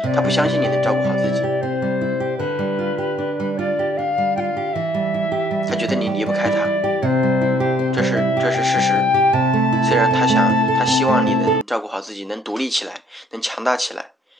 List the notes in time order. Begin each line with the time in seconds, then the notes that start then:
0.02 C3 E5
0.07 D5
0.24 G3
0.44 E4
0.64 G4
0.84 C4
1.04 G3
1.24 E4
1.44 G4
1.61 C4 C5
1.82 G3
2.01 E4
2.20 G4
2.38 D3 B4
2.59 G3
2.79 F4
2.98 G4
3.18 D4
3.40 G3
3.57 F4 D5
3.79 G4
3.97 D4 F5
4.18 G3
4.37 F4 F5 G5
4.57 G4
4.73 E3 E5
4.94 G3
5.14 E4
5.32 G4
5.51 G3
5.69 E4
5.88 G3
6.07 G4
6.26 G3 D5
6.45 E4
6.65 G3
6.84 G4
7.02 C3 C5 C#5
7.23 G3
7.42 E4
7.60 G4
7.79 C4
7.98 G3
8.15 E4 E5
8.37 G4
8.54 C4 G5
8.76 G3
8.96 E4
9.14 G4
9.33 C3 A5
9.53 A3
9.72 E4
9.91 A4
10.11 C4
10.29 A3
10.50 E4
10.68 A4
10.88 C4
11.08 A3
11.27 E4
11.47 A4